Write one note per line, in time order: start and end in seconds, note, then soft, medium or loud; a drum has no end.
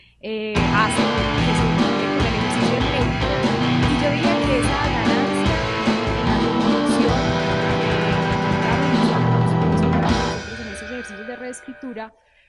0.54 0.75 E2 loud
0.54 0.75 B2 loud
0.54 0.76 E3 loud
0.54 0.96 E4 medium
0.54 0.97 G4 medium
0.54 0.97 B4 medium
0.54 kick loud
0.54 crash medium
0.76 0.93 E2 medium
0.76 0.93 B2 medium
0.76 crash medium
0.89 snare soft
0.96 1.37 D3 medium
0.96 1.37 A3 medium
0.96 1.38 D4 loud
0.96 1.39 D4 medium
0.96 1.38 A4 medium
0.96 1.38 D5 medium
0.96 snare loud
0.96 crash medium
1.17 kick medium
1.17 crash medium
1.37 1.78 E2 medium
1.37 1.77 B2 loud
1.37 1.78 E3 loud
1.37 1.80 E4 medium
1.37 1.76 G4 medium
1.37 1.79 B4 medium
1.37 kick medium
1.37 crash medium
1.58 kick medium
1.58 crash medium
1.76 2.19 G2 medium
1.76 2.19 D3 medium
1.76 2.19 G3 loud
1.76 2.19 D4 medium
1.76 2.17 G4 medium
1.76 2.19 D5 medium
1.76 snare loud
1.76 crash medium
1.99 crash medium
2.17 2.38 A2 medium
2.17 2.39 E3 loud
2.17 2.40 A3 loud
2.17 4.18 E4 medium
2.17 4.19 G4 medium
2.17 4.18 B4 medium
2.17 kick loud
2.17 crash medium
2.39 2.59 B2 medium
2.39 2.60 F#3 medium
2.39 2.60 B3 medium
2.39 crash medium
2.52 snare soft
2.60 2.77 E2 medium
2.60 2.77 B2 medium
2.60 snare loud
2.60 crash medium
2.80 3.00 E2 loud
2.80 3.00 B2 loud
2.80 3.01 E3 loud
2.80 kick medium
2.80 crash medium
3.01 3.18 E2 medium
3.01 3.18 B2 medium
3.01 kick medium
3.01 crash medium
3.20 3.40 C3 medium
3.20 3.41 G3 medium
3.20 3.42 C4 loud
3.20 kick medium
3.20 crash medium
3.40 3.58 E2 medium
3.40 3.57 B2 medium
3.40 snare loud
3.40 crash medium
3.60 3.81 E2 loud
3.60 3.81 B2 loud
3.60 3.81 E3 loud
3.60 crash medium
3.82 4.02 E2 medium
3.82 4.02 B2 loud
3.82 4.02 E3 loud
3.82 kick loud
3.82 crash medium
4.03 4.19 E2 medium
4.03 4.20 B2 medium
4.03 crash medium
4.15 snare soft
4.23 4.63 D3 medium
4.23 4.64 A3 loud
4.23 4.64 D4 medium
4.23 4.64 D4 loud
4.23 4.65 A4 medium
4.23 4.65 D5 medium
4.23 snare loud
4.23 crash medium
4.44 kick medium
4.44 crash medium
4.63 5.04 E2 loud
4.63 5.04 B2 loud
4.63 5.05 E3 loud
4.63 5.04 E4 medium
4.63 5.03 G4 medium
4.63 5.04 B4 medium
4.63 kick loud
4.63 crash medium
4.84 kick medium
4.84 crash medium
5.03 5.45 G2 medium
5.03 5.44 D3 medium
5.03 5.44 G3 loud
5.03 5.45 D4 medium
5.03 5.45 G4 medium
5.03 5.44 D5 medium
5.03 snare loud
5.03 crash medium
5.26 crash medium
5.44 6.25 A2 medium
5.44 6.25 E3 loud
5.44 6.26 A3 loud
5.44 6.24 E4 medium
5.44 6.24 A4 medium
5.44 6.24 E5 medium
5.44 kick loud
5.44 crash medium
5.66 crash medium
5.78 snare soft
5.85 snare loud
5.85 crash medium
6.07 kick medium
6.07 crash medium
6.25 6.65 E2 medium
6.25 6.65 B2 medium
6.25 6.66 E3 loud
6.25 6.67 G4 medium
6.25 6.67 B4 medium
6.25 kick medium
6.25 snare medium
6.29 6.68 E5 medium
6.38 snare medium
6.59 snare medium
6.66 7.06 D3 medium
6.66 7.07 A3 medium
6.66 7.07 D4 medium
6.66 7.07 D4 loud
6.66 7.07 A4 medium
6.66 7.08 D5 medium
6.66 snare medium
6.88 snare loud
6.99 snare medium
7.06 10.05 E2 medium
7.06 10.06 B2 medium
7.06 10.07 E3 loud
7.06 10.08 G3 loud
7.06 10.08 B3 loud
7.06 9.99 E4 medium
7.06 9.99 G4 medium
7.06 10.00 B4 medium
7.06 kick loud
7.06 crash loud
7.11 10.09 E4 loud
7.29 kick medium
7.29 crash soft
7.39 crash soft
7.50 kick medium
7.50 crash soft
7.61 crash soft
7.69 kick medium
7.69 crash soft
7.81 crash soft
7.90 kick medium
7.90 crash medium
8.01 crash soft
8.10 kick medium
8.10 crash medium
8.22 crash medium
8.30 kick medium
8.30 crash medium
8.42 crash soft
8.51 kick medium
8.51 crash soft
8.62 crash medium
8.71 kick medium
8.71 crash medium
8.82 crash medium
8.93 snare medium
9.02 snare loud
9.12 high tom medium
9.21 high tom loud
9.31 high tom loud
9.41 mid tom loud
9.51 mid tom loud
9.61 mid tom loud
9.72 mid tom loud
9.82 mid tom loud
9.92 floor tom loud
10.02 10.25 E2 loud
10.02 floor tom loud
10.07 10.26 B2 loud
10.07 10.27 E3 loud
10.07 10.27 G3 loud
10.07 10.27 B3 loud
10.07 10.26 E4 medium
10.07 10.28 E4 loud
10.07 10.26 G4 medium
10.07 10.26 B4 medium
10.07 kick loud
10.07 snare loud
10.07 crash loud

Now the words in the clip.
eh, hace que se vincule con el ejercicio hermenéutico y yo diría que esa ganancia en la comprensión que encontramos nosotros o que exploramos nosotros en estos ejercicios de reescritura